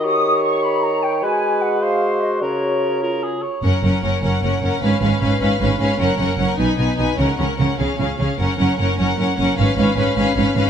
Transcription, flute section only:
X:1
M:6/8
L:1/8
Q:3/8=101
K:F#
V:1 name="Flute section"
d'2 c' b a =g | g2 f e2 d | c4- c z | z6 |
z6 | z6 | z6 | z6 |
z6 |]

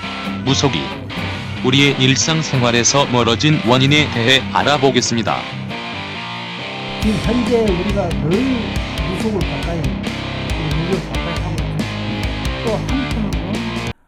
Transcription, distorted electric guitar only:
X:1
M:4/4
L:1/8
Q:1/4=138
K:Cm
V:1 name="Distorted electric guitar" clef=bass
[C,,G,,C,] [C,,G,,] [B,,F,B,] [G,,D,G,] [C,,G,,] [C,,G,,C,] [C,,G,,] [C,,G,,] | [C,,G,,C,] [C,,G,,] [B,,F,B,] [G,,D,G,] [C,,G,,] [C,,G,,C,] [C,,G,,] [C,,G,,] | [C,,G,,C,] [C,,G,,] [B,,F,B,] [G,,D,G,] [C,,G,,] [C,,G,,C,] [C,,G,,] [C,,G,,] | [C,,G,,C,] [C,,G,,] [B,,F,B,] [G,,D,G,] [B,,F,B,]2 [C,,G,,C,]2 |
[C,,G,,C,] [F,,C,F,] [C,,G,,] [^F,,_D,^F,] [C,,G,,] [C,,G,,] [C,,G,,C,]2 | [C,,G,,C,] [F,,C,F,] [C,,G,,] [^F,,_D,^F,] [C,,G,,] [C,,G,,] [C,,G,,C,]2 | [A,,E,A,] [C,G,C] [A,,E,] [D,=A,D] [_A,,E,] [A,,E,] [A,,E,_A,]2 | [A,,E,A,] [C,G,C] [A,,E,] [D,=A,D] [_A,,E,] [A,,E,] [B,,F,B,]2 |]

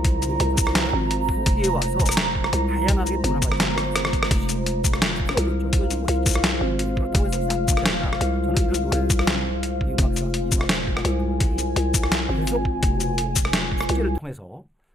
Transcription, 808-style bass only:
X:1
M:4/4
L:1/8
Q:1/4=169
K:Fm
V:1 name="808-style bass" clef=bass
C,,2 C,,3 A,,,3 | F,,,6 C,,2- | C,,2 G,,,6 | F,,,6 C,,2- |
C,,2 C,,3 A,,,3 | F,,,6 C,,2- | C,,2 C,,6 | F,,,6 C,,2- |
C,,2 C,,3 A,,,3 | F,,,6 C,,2 |]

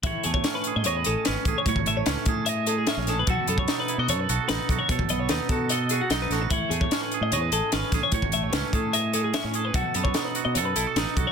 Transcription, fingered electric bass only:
X:1
M:4/4
L:1/16
Q:1/4=148
K:Alyd
V:1 name="Fingered electric bass" clef=bass
A,,, z E,,2 z3 A,, E,,2 A,,, z G,,, z A,,, z | A,, G,,, A,,,2 C,, z A,,6- A,, _B,,,3 | B,,, z F,,2 z3 B,, F,,2 B,,, z A,,, z B,,, z | B,, A,,, B,,,2 D,, z B,,6 B,,,2 A,,,2 |
A,,, z E,,2 z3 A,, E,,2 A,,, z G,,, z A,,, z | A,, G,,, A,,,2 C,, z A,,6- A,, A,,3 | B,,, z F,,2 z3 B,, F,,2 B,,, z A,,, z B,,, z |]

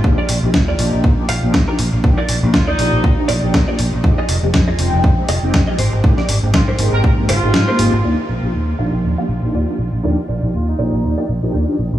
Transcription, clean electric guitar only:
X:1
M:4/4
L:1/16
Q:"Swing 16ths" 1/4=120
K:Cm
V:1 name="Clean electric guitar"
z [FGd] z3 [FGd]3 z2 [FGf] z2 [FGB] z2 | z [EFBd] z3 [EFBd]3 z2 [EFBd] z2 [EFBd] z2 | z [FAe] z3 [FAe]3 z2 [FAe] z2 [FAe] [GBc]2 | z [GBd] z3 [GBc]3 z2 [GBc] z2 [GBc] z2 |
[FGd] z [FGB]2 z2 [FGf] z2 [FGf] z2 [FGd]2 z2 | [EFBd] z [EFBd]2 z2 [EFBd] z2 [EFBd] z2 [EFBd]2 z2 |]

